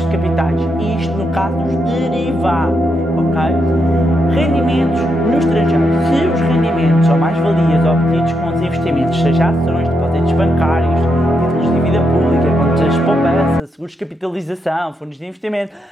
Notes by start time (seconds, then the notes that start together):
Already playing: E2 E3 G3 C4 F5
7.89 B2
9.19 G#3
10.69 C#4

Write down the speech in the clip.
de capitais. Isto no caso dos derivados, ok? Rendimentos no estrangeiro. Se os rendimentos ou mais-valias obtidos com os investimentos, seja ações, depósitos bancários, títulos de dívida pública, contas de poupança, seguros de capitalização, fundos de investimento,